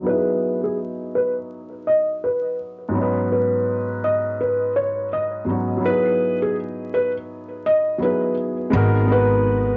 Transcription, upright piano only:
0.00 2.87 F#3 medium
0.00 2.89 B3 soft
0.06 2.91 D#4 soft
0.06 2.92 E4 medium
0.13 2.94 G#4 medium
2.89 5.40 G#2 medium
2.89 5.42 F#3 medium
2.94 5.43 B3 medium
2.94 5.44 C#4 medium
2.99 5.46 D#4 medium
2.99 5.47 B4 medium
5.45 5.82 G#2 soft
5.45 5.76 F#3 soft
5.45 5.79 B3 soft
5.45 5.84 C#4 soft
5.50 5.82 D#4 soft
5.50 5.85 F#4 soft
5.77 7.93 F#3 medium
5.77 7.95 B3 soft
5.84 7.96 D#4 soft
5.84 7.98 E4 soft
5.90 8.00 G#4 medium
7.98 8.72 F#3 soft
7.98 8.70 B3 soft
7.98 8.72 D#4 soft
8.03 8.74 E4 soft
8.03 8.75 G#4 soft
8.70 9.01 G#3 medium
8.70 9.02 B3 medium
8.70 9.03 D#4 medium
8.75 9.04 F#4 medium
8.75 9.05 A#4 medium
9.06 9.77 G#3 medium
9.06 9.77 B3 medium
9.06 9.77 D#4 medium
9.11 9.77 F#4 medium
9.11 9.77 B4 medium

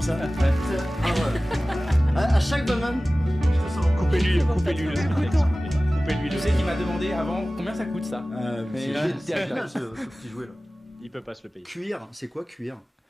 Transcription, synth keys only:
0.00 0.36 D4 medium
0.00 0.37 F#4 soft
0.00 0.39 A4 soft
0.00 0.41 D5 medium
0.37 3.38 D4 medium
0.37 3.39 F#4 medium
0.37 3.40 A4 medium
0.42 3.40 C#5 medium
3.41 6.40 D4 medium
3.41 5.29 F#4 medium
3.41 5.30 A4 medium
3.46 5.31 B4 medium
5.92 6.08 E5 medium
6.09 6.29 A4 soft
6.09 6.29 F#5 medium
6.30 6.44 F#4 soft
6.30 6.66 D5 medium
6.41 10.94 D4 medium
6.41 10.96 F#4 medium
6.48 10.98 A4 medium
6.48 10.99 C#5 medium

